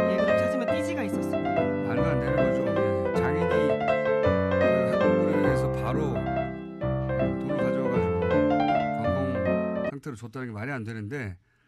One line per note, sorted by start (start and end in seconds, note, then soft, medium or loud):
0.00 0.65 F#3 medium
0.00 0.66 A3 soft
0.00 0.66 C4 medium
0.00 0.17 C5 medium
0.00 0.19 D#5 loud
0.18 0.29 D5 loud
0.28 0.66 C5 medium
0.28 0.68 D#5 loud
0.68 1.12 G2 medium
0.68 1.31 C5 medium
0.68 1.31 E5 medium
1.12 1.52 E3 soft
1.12 1.52 G3 soft
1.12 1.53 C4 soft
1.33 1.45 E5 medium
1.45 1.56 F5 medium
1.56 1.96 G2 medium
1.56 1.93 D3 soft
1.56 1.94 G3 soft
1.56 1.94 B3 soft
1.56 1.94 B4 medium
1.56 1.97 E5 medium
1.97 2.36 C2 medium
1.97 2.25 B4 medium
1.97 2.27 D5 medium
2.27 2.37 C5 medium
2.38 3.12 E3 soft
2.38 3.12 G3 soft
2.38 3.12 C4 soft
2.38 2.66 C5 medium
2.38 2.68 E5 medium
2.66 2.77 D5 medium
2.76 3.03 G4 medium
2.76 3.05 C5 medium
3.05 3.14 B4 medium
3.14 3.51 F2 medium
3.14 3.40 F4 medium
3.14 3.42 A4 medium
3.41 3.51 B4 medium
3.51 4.22 D3 soft
3.51 4.22 A3 soft
3.51 4.22 D4 medium
3.51 3.70 A4 medium
3.51 3.71 C5 medium
3.69 3.80 E5 medium
3.80 3.90 F5 medium
3.88 4.04 C5 medium
3.88 4.07 E5 loud
4.05 4.23 A4 medium
4.05 4.24 C5 medium
4.23 4.62 F#2 medium
4.23 4.50 B4 medium
4.23 4.52 D5 loud
4.51 4.61 C5 medium
4.61 4.99 F#3 medium
4.61 4.99 A3 soft
4.61 4.99 C4 medium
4.61 4.91 C5 medium
4.61 4.92 D#5 loud
4.93 5.03 D5 medium
5.01 5.44 G2 medium
5.01 5.41 F3 soft
5.01 5.41 G3 soft
5.01 5.42 B3 soft
5.01 5.31 A4 medium
5.01 5.33 C5 medium
5.33 5.45 B4 medium
5.44 5.91 C2 medium
5.44 6.58 G4 medium
5.44 6.61 C5 medium
5.93 6.79 E3 soft
5.93 6.79 G3 soft
5.93 6.79 C4 soft
6.16 6.28 E5 medium
6.26 6.39 F5 medium
6.36 6.81 E5 medium
6.81 7.20 C2 medium
6.81 7.10 D5 medium
7.09 7.20 C5 medium
7.19 7.56 E3 soft
7.19 7.56 G3 soft
7.19 7.56 C4 soft
7.19 7.50 E5 medium
7.49 7.59 D5 medium
7.59 7.92 E3 soft
7.59 7.92 G3 soft
7.59 7.93 C4 soft
7.59 7.86 C5 medium
7.85 7.95 B4 medium
7.94 8.32 F2 medium
7.94 8.22 A4 medium
8.22 8.32 B4 medium
8.31 8.67 D3 medium
8.31 8.67 A3 soft
8.31 8.67 D4 medium
8.31 8.51 C5 medium
8.50 8.61 F5 medium
8.60 8.70 G5 medium
8.68 9.02 D3 soft
8.68 9.03 A3 soft
8.68 9.03 D4 medium
8.68 8.76 F5 medium
8.75 8.82 E5 medium
8.80 9.05 F5 medium
9.04 9.46 F#2 medium
9.04 9.35 D5 medium
9.35 9.46 C5 medium
9.45 9.82 F#3 soft
9.45 9.83 A3 soft
9.45 9.83 C4 medium
9.45 9.76 D#5 medium
9.76 9.86 D5 medium
9.84 9.90 F#3 soft
9.84 9.90 A3 soft
9.84 9.90 C4 soft
9.84 9.90 D#5 medium